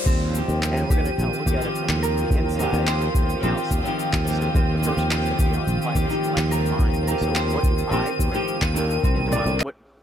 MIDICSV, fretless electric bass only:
0, 0, Header, 1, 2, 480
1, 0, Start_track
1, 0, Key_signature, -3, "major"
1, 0, Tempo, 560748
1, 55, Time_signature, 4, 2, 24, 8
1, 8242, End_track
2, 0, Start_track
2, 0, Title_t, "Fretless electric bass"
2, 0, Program_c, 0, 35
2, 51, Note_on_c, 0, 39, 90
2, 349, Note_off_c, 0, 39, 0
2, 413, Note_on_c, 0, 39, 93
2, 709, Note_off_c, 0, 39, 0
2, 770, Note_on_c, 0, 39, 78
2, 933, Note_off_c, 0, 39, 0
2, 1011, Note_on_c, 0, 34, 84
2, 1093, Note_off_c, 0, 34, 0
2, 1252, Note_on_c, 0, 39, 96
2, 1334, Note_off_c, 0, 39, 0
2, 1615, Note_on_c, 0, 39, 97
2, 1911, Note_off_c, 0, 39, 0
2, 1973, Note_on_c, 0, 39, 91
2, 2270, Note_off_c, 0, 39, 0
2, 2334, Note_on_c, 0, 39, 101
2, 2630, Note_off_c, 0, 39, 0
2, 2692, Note_on_c, 0, 39, 70
2, 2853, Note_off_c, 0, 39, 0
2, 2936, Note_on_c, 0, 34, 82
2, 3016, Note_off_c, 0, 34, 0
2, 3173, Note_on_c, 0, 39, 94
2, 3254, Note_off_c, 0, 39, 0
2, 3535, Note_on_c, 0, 39, 104
2, 3831, Note_off_c, 0, 39, 0
2, 3892, Note_on_c, 0, 39, 102
2, 4189, Note_off_c, 0, 39, 0
2, 4253, Note_on_c, 0, 39, 94
2, 4549, Note_off_c, 0, 39, 0
2, 4612, Note_on_c, 0, 39, 73
2, 4773, Note_off_c, 0, 39, 0
2, 4854, Note_on_c, 0, 34, 80
2, 4935, Note_off_c, 0, 34, 0
2, 5093, Note_on_c, 0, 39, 94
2, 5174, Note_off_c, 0, 39, 0
2, 5450, Note_on_c, 0, 39, 102
2, 5748, Note_off_c, 0, 39, 0
2, 5812, Note_on_c, 0, 39, 97
2, 6109, Note_off_c, 0, 39, 0
2, 6175, Note_on_c, 0, 39, 94
2, 6470, Note_off_c, 0, 39, 0
2, 6533, Note_on_c, 0, 39, 71
2, 6694, Note_off_c, 0, 39, 0
2, 6772, Note_on_c, 0, 34, 85
2, 6854, Note_off_c, 0, 34, 0
2, 7012, Note_on_c, 0, 39, 89
2, 7094, Note_off_c, 0, 39, 0
2, 7374, Note_on_c, 0, 39, 96
2, 7670, Note_off_c, 0, 39, 0
2, 7733, Note_on_c, 0, 36, 94
2, 8030, Note_off_c, 0, 36, 0
2, 8093, Note_on_c, 0, 36, 95
2, 8242, Note_off_c, 0, 36, 0
2, 8242, End_track
0, 0, End_of_file